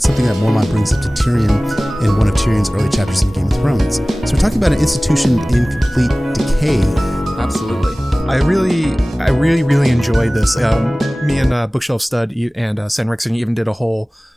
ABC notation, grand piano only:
X:1
M:4/4
L:1/8
Q:1/4=104
K:C#dor
V:1 name="Grand piano"
[B,DEG]3 z2 [B,DEG]2 [CEGA]- | [CEGA]2 z2 [CDFA] [CDFA]2 z | [DEGB]3 z2 [DEGB]2 [CEGA]- | [CEGA]2 z2 [CDFA] [CDFA]2 z |
[DEGB]3 z2 [DEGB]2 [CEGA] |]